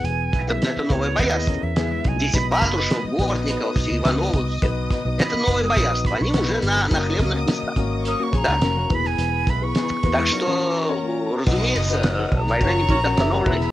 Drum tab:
CC |----------------|----------------|----------------|----------------|
RD |----------------|----------------|----------------|----------------|
HH |x-x-x-x-x-x-x-x-|x-x-x-x-x-x-x-x-|x-x-x-x-x-x-x-x-|x-x-x-x-x-x-x-x-|
SD |--o-o-------o---|--o-o--o----o---|--o-o-------o--o|--o-o-------o--o|
BD |--o---o-o-o---o-|o-o---o---o---o-|o-o---o-o-o-----|o-o---o---o---o-|

CC |----------------|x---------------|
RD |----------------|--x-x-x-x-x-x-x-|
HH |x-x-x-x---------|----------------|
SD |----o-----------|--o-o--o----o--o|
BD |--o---o---------|o-----o-o-o---o-|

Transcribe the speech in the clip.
Это, это новое боярство. Дети Патрушева, Бортникова, все, Ивановых всех. Это новое боярство. Они уже на, на хлебных местах. Да? Так что, разумеется, война не будет остановлена